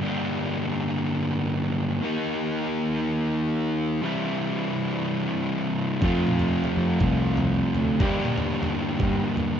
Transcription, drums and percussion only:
0, 0, Header, 1, 2, 480
1, 0, Start_track
1, 0, Key_signature, -2, "minor"
1, 0, Tempo, 498753
1, 15, Time_signature, 4, 2, 24, 8
1, 9229, End_track
2, 0, Start_track
2, 0, Title_t, "Drums"
2, 5792, Note_on_c, 9, 36, 106
2, 5797, Note_on_c, 9, 43, 77
2, 5888, Note_off_c, 9, 36, 0
2, 5893, Note_off_c, 9, 43, 0
2, 6031, Note_on_c, 9, 47, 70
2, 6127, Note_off_c, 9, 47, 0
2, 6153, Note_on_c, 9, 43, 79
2, 6249, Note_off_c, 9, 43, 0
2, 6389, Note_on_c, 9, 43, 70
2, 6485, Note_off_c, 9, 43, 0
2, 6738, Note_on_c, 9, 43, 81
2, 6743, Note_on_c, 9, 36, 103
2, 6834, Note_off_c, 9, 43, 0
2, 6839, Note_off_c, 9, 36, 0
2, 7095, Note_on_c, 9, 43, 82
2, 7192, Note_off_c, 9, 43, 0
2, 7455, Note_on_c, 9, 43, 77
2, 7551, Note_off_c, 9, 43, 0
2, 7699, Note_on_c, 9, 43, 87
2, 7701, Note_on_c, 9, 36, 107
2, 7796, Note_off_c, 9, 43, 0
2, 7797, Note_off_c, 9, 36, 0
2, 7941, Note_on_c, 9, 47, 72
2, 8037, Note_off_c, 9, 47, 0
2, 8061, Note_on_c, 9, 43, 80
2, 8157, Note_off_c, 9, 43, 0
2, 8304, Note_on_c, 9, 43, 85
2, 8401, Note_off_c, 9, 43, 0
2, 8659, Note_on_c, 9, 43, 82
2, 8661, Note_on_c, 9, 36, 98
2, 8756, Note_off_c, 9, 43, 0
2, 8757, Note_off_c, 9, 36, 0
2, 9019, Note_on_c, 9, 43, 83
2, 9115, Note_off_c, 9, 43, 0
2, 9229, End_track
0, 0, End_of_file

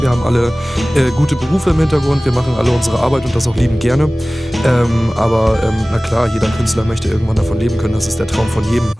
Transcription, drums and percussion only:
0, 0, Header, 1, 2, 480
1, 0, Start_track
1, 0, Tempo, 629591
1, 2738, Time_signature, 12, 3, 24, 8
1, 6811, End_track
2, 0, Start_track
2, 0, Title_t, "Drums"
2, 88, Note_on_c, 9, 42, 50
2, 164, Note_off_c, 9, 42, 0
2, 338, Note_on_c, 9, 42, 50
2, 414, Note_off_c, 9, 42, 0
2, 575, Note_on_c, 9, 42, 68
2, 588, Note_on_c, 9, 38, 91
2, 651, Note_off_c, 9, 42, 0
2, 665, Note_off_c, 9, 38, 0
2, 811, Note_on_c, 9, 42, 50
2, 888, Note_off_c, 9, 42, 0
2, 1054, Note_on_c, 9, 42, 45
2, 1068, Note_on_c, 9, 38, 24
2, 1131, Note_off_c, 9, 42, 0
2, 1144, Note_off_c, 9, 38, 0
2, 1294, Note_on_c, 9, 36, 69
2, 1299, Note_on_c, 9, 42, 61
2, 1370, Note_off_c, 9, 36, 0
2, 1375, Note_off_c, 9, 42, 0
2, 1541, Note_on_c, 9, 42, 50
2, 1617, Note_off_c, 9, 42, 0
2, 1776, Note_on_c, 9, 42, 54
2, 1852, Note_off_c, 9, 42, 0
2, 2012, Note_on_c, 9, 42, 62
2, 2026, Note_on_c, 9, 38, 85
2, 2089, Note_off_c, 9, 42, 0
2, 2102, Note_off_c, 9, 38, 0
2, 2254, Note_on_c, 9, 42, 58
2, 2330, Note_off_c, 9, 42, 0
2, 2483, Note_on_c, 9, 42, 52
2, 2497, Note_on_c, 9, 38, 28
2, 2559, Note_off_c, 9, 42, 0
2, 2573, Note_off_c, 9, 38, 0
2, 2723, Note_on_c, 9, 42, 69
2, 2729, Note_on_c, 9, 36, 84
2, 2799, Note_off_c, 9, 42, 0
2, 2805, Note_off_c, 9, 36, 0
2, 2965, Note_on_c, 9, 42, 51
2, 3041, Note_off_c, 9, 42, 0
2, 3206, Note_on_c, 9, 42, 53
2, 3283, Note_off_c, 9, 42, 0
2, 3444, Note_on_c, 9, 42, 73
2, 3458, Note_on_c, 9, 38, 86
2, 3521, Note_off_c, 9, 42, 0
2, 3534, Note_off_c, 9, 38, 0
2, 3687, Note_on_c, 9, 42, 55
2, 3764, Note_off_c, 9, 42, 0
2, 3933, Note_on_c, 9, 42, 51
2, 4010, Note_off_c, 9, 42, 0
2, 4166, Note_on_c, 9, 42, 69
2, 4170, Note_on_c, 9, 36, 66
2, 4242, Note_off_c, 9, 42, 0
2, 4247, Note_off_c, 9, 36, 0
2, 4406, Note_on_c, 9, 42, 50
2, 4482, Note_off_c, 9, 42, 0
2, 4645, Note_on_c, 9, 42, 53
2, 4722, Note_off_c, 9, 42, 0
2, 4887, Note_on_c, 9, 42, 60
2, 4900, Note_on_c, 9, 38, 95
2, 4963, Note_off_c, 9, 42, 0
2, 4977, Note_off_c, 9, 38, 0
2, 5131, Note_on_c, 9, 42, 51
2, 5207, Note_off_c, 9, 42, 0
2, 5368, Note_on_c, 9, 42, 51
2, 5444, Note_off_c, 9, 42, 0
2, 5612, Note_on_c, 9, 42, 61
2, 5619, Note_on_c, 9, 36, 92
2, 5688, Note_off_c, 9, 42, 0
2, 5695, Note_off_c, 9, 36, 0
2, 5858, Note_on_c, 9, 42, 50
2, 5935, Note_off_c, 9, 42, 0
2, 6097, Note_on_c, 9, 42, 52
2, 6173, Note_off_c, 9, 42, 0
2, 6340, Note_on_c, 9, 42, 68
2, 6353, Note_on_c, 9, 38, 95
2, 6416, Note_off_c, 9, 42, 0
2, 6430, Note_off_c, 9, 38, 0
2, 6578, Note_on_c, 9, 42, 59
2, 6654, Note_off_c, 9, 42, 0
2, 6811, End_track
0, 0, End_of_file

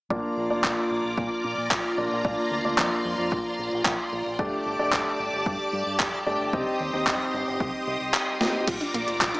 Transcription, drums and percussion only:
0, 0, Header, 1, 2, 480
1, 0, Start_track
1, 0, Key_signature, -2, "major"
1, 0, Tempo, 535714
1, 94, Time_signature, 4, 2, 24, 8
1, 8419, End_track
2, 0, Start_track
2, 0, Title_t, "Drums"
2, 94, Note_on_c, 9, 36, 110
2, 183, Note_off_c, 9, 36, 0
2, 574, Note_on_c, 9, 36, 108
2, 574, Note_on_c, 9, 39, 112
2, 663, Note_off_c, 9, 36, 0
2, 663, Note_off_c, 9, 39, 0
2, 1053, Note_on_c, 9, 36, 103
2, 1143, Note_off_c, 9, 36, 0
2, 1533, Note_on_c, 9, 36, 111
2, 1534, Note_on_c, 9, 39, 108
2, 1623, Note_off_c, 9, 36, 0
2, 1623, Note_off_c, 9, 39, 0
2, 2013, Note_on_c, 9, 36, 118
2, 2103, Note_off_c, 9, 36, 0
2, 2493, Note_on_c, 9, 39, 120
2, 2494, Note_on_c, 9, 36, 115
2, 2583, Note_off_c, 9, 36, 0
2, 2583, Note_off_c, 9, 39, 0
2, 2974, Note_on_c, 9, 36, 113
2, 3063, Note_off_c, 9, 36, 0
2, 3453, Note_on_c, 9, 39, 112
2, 3454, Note_on_c, 9, 36, 115
2, 3543, Note_off_c, 9, 36, 0
2, 3543, Note_off_c, 9, 39, 0
2, 3934, Note_on_c, 9, 36, 119
2, 4024, Note_off_c, 9, 36, 0
2, 4413, Note_on_c, 9, 39, 120
2, 4414, Note_on_c, 9, 36, 116
2, 4503, Note_off_c, 9, 39, 0
2, 4504, Note_off_c, 9, 36, 0
2, 4894, Note_on_c, 9, 36, 113
2, 4984, Note_off_c, 9, 36, 0
2, 5374, Note_on_c, 9, 36, 119
2, 5374, Note_on_c, 9, 39, 120
2, 5463, Note_off_c, 9, 36, 0
2, 5463, Note_off_c, 9, 39, 0
2, 5853, Note_on_c, 9, 36, 117
2, 5943, Note_off_c, 9, 36, 0
2, 6333, Note_on_c, 9, 36, 114
2, 6334, Note_on_c, 9, 39, 120
2, 6423, Note_off_c, 9, 36, 0
2, 6424, Note_off_c, 9, 39, 0
2, 6813, Note_on_c, 9, 36, 113
2, 6903, Note_off_c, 9, 36, 0
2, 7294, Note_on_c, 9, 39, 113
2, 7383, Note_off_c, 9, 39, 0
2, 7533, Note_on_c, 9, 38, 86
2, 7623, Note_off_c, 9, 38, 0
2, 7773, Note_on_c, 9, 36, 116
2, 7773, Note_on_c, 9, 42, 93
2, 7773, Note_on_c, 9, 49, 93
2, 7862, Note_off_c, 9, 42, 0
2, 7862, Note_off_c, 9, 49, 0
2, 7863, Note_off_c, 9, 36, 0
2, 7893, Note_on_c, 9, 42, 40
2, 7983, Note_off_c, 9, 42, 0
2, 8014, Note_on_c, 9, 42, 65
2, 8104, Note_off_c, 9, 42, 0
2, 8134, Note_on_c, 9, 42, 41
2, 8223, Note_off_c, 9, 42, 0
2, 8254, Note_on_c, 9, 36, 111
2, 8254, Note_on_c, 9, 39, 115
2, 8254, Note_on_c, 9, 42, 96
2, 8343, Note_off_c, 9, 36, 0
2, 8343, Note_off_c, 9, 39, 0
2, 8343, Note_off_c, 9, 42, 0
2, 8373, Note_on_c, 9, 42, 41
2, 8419, Note_off_c, 9, 42, 0
2, 8419, End_track
0, 0, End_of_file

